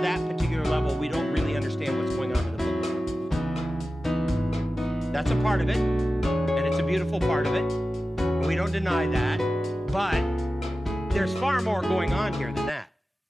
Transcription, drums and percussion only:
0.16 kick soft
0.16 closed hi-hat soft
0.40 kick medium
0.40 closed hi-hat medium
0.64 cross-stick medium
0.64 closed hi-hat soft
0.89 closed hi-hat soft
1.13 kick soft
1.13 closed hi-hat soft
1.37 kick medium
1.37 cross-stick medium
1.37 closed hi-hat soft
1.61 closed hi-hat soft
1.85 closed hi-hat soft
2.10 kick soft
2.10 closed hi-hat soft
2.35 kick medium
2.35 cross-stick medium
2.35 closed hi-hat medium
2.59 closed hi-hat soft
2.83 cross-stick medium
2.83 closed hi-hat soft
3.07 kick soft
3.07 closed hi-hat soft
3.32 kick medium
3.32 closed hi-hat soft
3.56 cross-stick soft
3.56 closed hi-hat soft
3.80 closed hi-hat soft
4.04 closed hi-hat soft
4.28 kick medium
4.28 closed hi-hat soft
4.53 cross-stick soft
4.53 closed hi-hat soft
4.77 closed hi-hat soft
5.01 closed hi-hat soft
5.26 kick medium
5.26 cross-stick soft
5.26 closed hi-hat soft
5.50 closed hi-hat soft
5.74 closed hi-hat soft
5.99 closed hi-hat soft
6.23 kick medium
6.23 cross-stick medium
6.23 closed hi-hat soft
6.47 closed hi-hat soft
6.72 cross-stick medium
6.72 closed hi-hat soft
6.97 closed hi-hat soft
7.21 kick medium
7.21 closed hi-hat soft
7.45 cross-stick soft
7.45 closed hi-hat soft
7.70 closed hi-hat soft
7.94 closed hi-hat soft
8.18 kick medium
8.18 closed hi-hat soft
8.43 cross-stick soft
8.43 closed hi-hat soft
8.67 closed hi-hat soft
8.91 closed hi-hat soft
9.15 kick medium
9.15 cross-stick medium
9.15 closed hi-hat soft
9.40 closed hi-hat soft
9.64 closed hi-hat soft
9.88 kick soft
9.88 closed hi-hat soft
10.13 kick medium
10.13 cross-stick medium
10.13 closed hi-hat soft
10.38 closed hi-hat soft
10.62 cross-stick medium
10.62 closed hi-hat soft
10.86 kick medium
10.86 closed hi-hat soft
11.10 kick medium
11.10 closed hi-hat soft
11.35 cross-stick soft
11.35 closed hi-hat soft
11.59 closed hi-hat soft
11.83 closed hi-hat soft
12.08 kick medium
12.08 closed hi-hat soft
12.33 cross-stick medium
12.33 closed hi-hat soft
12.56 closed hi-hat soft

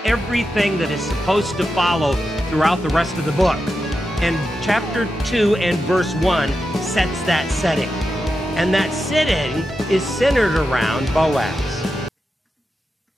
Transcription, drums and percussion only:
0.08 kick loud
0.08 open hi-hat medium
0.33 open hi-hat soft
0.59 snare loud
0.59 open hi-hat medium
0.85 open hi-hat soft
1.10 kick medium
1.10 open hi-hat medium
1.36 open hi-hat soft
1.61 snare loud
1.61 open hi-hat medium
1.87 open hi-hat medium
2.12 kick loud
2.12 open hi-hat medium
2.38 kick medium
2.38 open hi-hat soft
2.64 snare loud
2.64 open hi-hat medium
2.90 kick loud
2.90 open hi-hat medium
3.15 open hi-hat medium
3.41 kick medium
3.41 open hi-hat soft
3.67 snare loud
3.67 open hi-hat medium
3.92 kick loud
3.92 open hi-hat soft
4.17 kick loud
4.17 open hi-hat medium
4.43 open hi-hat soft
4.69 snare loud
4.69 open hi-hat medium
4.94 open hi-hat soft
5.20 kick loud
5.20 open hi-hat medium
5.46 open hi-hat soft
5.71 snare loud
5.71 open hi-hat medium
5.97 open hi-hat medium
6.23 kick loud
6.23 open hi-hat medium
6.48 kick medium
6.48 open hi-hat soft
6.74 snare loud
6.74 open hi-hat medium
6.99 kick loud
6.99 open hi-hat medium
7.25 open hi-hat medium
7.50 kick medium
7.50 open hi-hat soft
7.76 snare loud
7.76 open hi-hat medium
8.01 kick loud
8.01 open hi-hat medium
8.27 kick loud
8.27 open hi-hat medium
8.53 open hi-hat soft
8.78 snare loud
8.78 open hi-hat medium
9.03 open hi-hat soft
9.29 kick loud
9.29 open hi-hat medium
9.54 open hi-hat soft
9.79 snare loud
9.79 open hi-hat medium
10.05 open hi-hat soft
10.30 kick loud
10.30 open hi-hat medium
10.56 kick loud
10.56 open hi-hat soft
10.81 snare loud
10.81 open hi-hat medium
11.07 kick loud
11.07 open hi-hat soft
11.32 open hi-hat medium
11.58 kick medium
11.58 open hi-hat soft
11.84 snare loud
11.84 open hi-hat medium

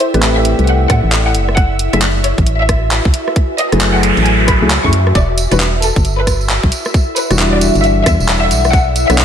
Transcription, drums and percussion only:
0.00 open hi-hat loud
0.14 cross-stick medium
0.14 closed hi-hat medium
0.23 clap loud
0.23 closed hi-hat medium
0.45 open hi-hat medium
0.59 closed hi-hat soft
0.67 closed hi-hat medium
0.90 kick loud
0.90 cross-stick medium
0.90 open hi-hat loud
1.12 clap loud
1.12 closed hi-hat medium
1.35 open hi-hat medium
1.49 cross-stick medium
1.57 kick loud
1.57 closed hi-hat medium
1.79 open hi-hat loud
1.93 cross-stick medium
1.93 closed hi-hat medium
2.02 clap loud
2.02 closed hi-hat medium
2.24 open hi-hat loud
2.38 kick loud
2.38 closed hi-hat soft
2.47 closed hi-hat medium
2.69 kick medium
2.69 cross-stick medium
2.69 open hi-hat loud
2.91 clap loud
2.91 closed hi-hat medium
3.05 kick loud
3.14 open hi-hat medium
3.28 cross-stick medium
3.36 kick loud
3.36 closed hi-hat medium
3.58 open hi-hat loud
3.72 cross-stick medium
3.72 closed hi-hat medium
3.81 clap loud
3.81 closed hi-hat medium
4.03 open hi-hat loud
4.17 closed hi-hat soft
4.26 closed hi-hat medium
4.48 kick loud
4.48 cross-stick medium
4.48 open hi-hat loud
4.70 clap loud
4.70 closed hi-hat medium
4.84 kick medium
4.93 open hi-hat loud
5.07 cross-stick medium
5.15 kick loud
5.15 closed hi-hat medium
5.15 tambourine soft
5.38 open hi-hat loud
5.38 tambourine loud
5.51 cross-stick medium
5.51 closed hi-hat medium
5.51 tambourine medium
5.60 clap loud
5.60 closed hi-hat medium
5.82 open hi-hat loud
5.82 tambourine loud
5.96 kick loud
5.96 closed hi-hat soft
5.96 tambourine medium
6.05 closed hi-hat medium
6.05 tambourine soft
6.27 kick medium
6.27 cross-stick medium
6.27 open hi-hat loud
6.27 tambourine medium
6.41 tambourine soft
6.50 clap loud
6.50 closed hi-hat medium
6.50 tambourine soft
6.63 kick loud
6.72 open hi-hat medium
6.72 tambourine medium
6.85 cross-stick medium
6.85 tambourine medium
6.94 kick loud
6.94 closed hi-hat medium
6.94 tambourine soft
7.16 open hi-hat loud
7.16 tambourine loud
7.31 cross-stick medium
7.31 closed hi-hat medium
7.31 tambourine medium
7.39 clap loud
7.39 closed hi-hat medium
7.39 tambourine soft
7.61 open hi-hat medium
7.61 tambourine loud
7.75 closed hi-hat soft
7.75 tambourine medium
7.84 closed hi-hat medium
7.84 tambourine soft
8.06 kick loud
8.06 cross-stick medium
8.06 open hi-hat loud
8.06 tambourine medium
8.20 tambourine medium
8.29 clap loud
8.29 closed hi-hat medium
8.29 tambourine soft
8.51 open hi-hat medium
8.51 tambourine loud
8.64 cross-stick medium
8.64 tambourine medium
8.73 kick loud
8.73 closed hi-hat medium
8.73 tambourine soft
8.96 open hi-hat loud
8.96 tambourine medium
9.10 cross-stick medium
9.10 closed hi-hat medium
9.10 tambourine medium
9.18 clap loud
9.18 closed hi-hat medium
9.18 tambourine soft

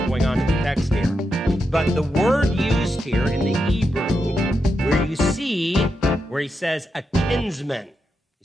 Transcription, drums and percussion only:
0.07 closed hi-hat soft
0.07 high conga medium
0.07 shekere soft
0.20 kick medium
0.20 closed hi-hat medium
0.20 high conga medium
0.20 low conga medium
0.20 shekere medium
0.34 snare medium
0.34 closed hi-hat soft
0.34 shekere soft
0.48 kick medium
0.48 closed hi-hat medium
0.48 shekere medium
0.63 closed hi-hat soft
0.63 shekere soft
0.77 snare medium
0.77 closed hi-hat soft
0.77 high conga medium
0.77 shekere medium
0.91 kick medium
0.91 snare soft
0.91 closed hi-hat soft
0.91 high conga medium
0.91 shekere soft
1.03 closed hi-hat medium
1.03 high conga medium
1.03 shekere medium
1.19 shekere soft
1.32 closed hi-hat soft
1.32 low conga medium
1.32 shekere medium
1.47 kick medium
1.47 snare medium
1.47 shekere soft
1.60 closed hi-hat medium
1.60 shekere medium
1.75 shekere soft
1.87 closed hi-hat medium
1.87 high conga loud
1.87 low conga medium
1.87 shekere medium
2.02 closed hi-hat soft
2.02 shekere soft
2.15 closed hi-hat medium
2.15 shekere medium
2.29 high conga medium
2.29 shekere soft
2.42 kick medium
2.42 closed hi-hat medium
2.42 high conga medium
2.42 low conga medium
2.42 shekere medium
2.58 snare medium
2.58 shekere soft
2.70 kick medium
2.70 closed hi-hat medium
2.70 low conga medium
2.70 shekere medium
2.86 closed hi-hat soft
2.86 shekere soft
2.99 closed hi-hat soft
2.99 high conga medium
2.99 shekere medium
3.12 kick medium
3.12 high conga medium
3.12 shekere soft
3.26 closed hi-hat medium
3.26 high conga medium
3.26 shekere medium
3.41 closed hi-hat soft
3.41 shekere soft
3.54 closed hi-hat medium
3.54 low conga medium
3.54 shekere medium
3.69 kick medium
3.69 closed hi-hat soft
3.69 shekere soft
3.81 closed hi-hat medium
3.81 high conga medium
3.81 shekere medium
3.96 closed hi-hat soft
3.96 shekere soft
4.09 closed hi-hat medium
4.09 high conga medium
4.09 shekere medium
4.23 shekere soft
4.37 closed hi-hat medium
4.37 shekere medium
4.52 closed hi-hat soft
4.52 high conga medium
4.52 shekere soft
4.65 kick medium
4.65 closed hi-hat medium
4.65 low conga medium
4.65 shekere medium
4.79 closed hi-hat soft
4.79 shekere soft
4.91 kick medium
4.91 snare medium
4.91 high conga loud
4.91 shekere loud
5.20 kick medium
5.20 snare medium
5.20 high conga loud
5.20 shekere medium
5.75 kick medium
5.75 snare medium
5.75 high conga medium
5.75 shekere loud
6.03 kick medium
6.03 snare medium
6.03 high conga loud
6.03 shekere loud
7.15 snare medium
7.15 floor tom medium
7.15 crash medium
7.15 low conga loud
7.15 shekere loud

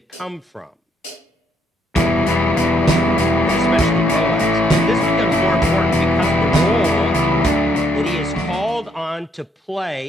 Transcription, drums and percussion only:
0.13 closed hi-hat soft
1.04 closed hi-hat medium
1.96 kick medium
1.96 closed hi-hat medium
2.26 closed hi-hat medium
2.57 closed hi-hat medium
2.87 kick medium
2.87 snare loud
2.87 closed hi-hat medium
3.18 closed hi-hat medium
3.49 closed hi-hat medium
3.78 kick loud
3.78 closed hi-hat medium
4.09 closed hi-hat medium
4.39 closed hi-hat medium
4.70 kick medium
4.70 snare loud
4.70 closed hi-hat medium
5.01 closed hi-hat medium
5.32 closed hi-hat medium
5.62 kick medium
5.62 closed hi-hat medium
5.92 closed hi-hat medium
6.22 closed hi-hat medium
6.53 kick medium
6.53 snare loud
6.53 closed hi-hat medium
6.84 closed hi-hat medium
7.14 closed hi-hat medium
7.44 kick medium
7.44 closed hi-hat medium
7.76 closed hi-hat medium
8.06 closed hi-hat medium
8.36 kick medium
8.36 snare medium
8.52 snare soft
8.67 snare medium
8.82 snare medium
8.98 snare medium
9.13 snare medium

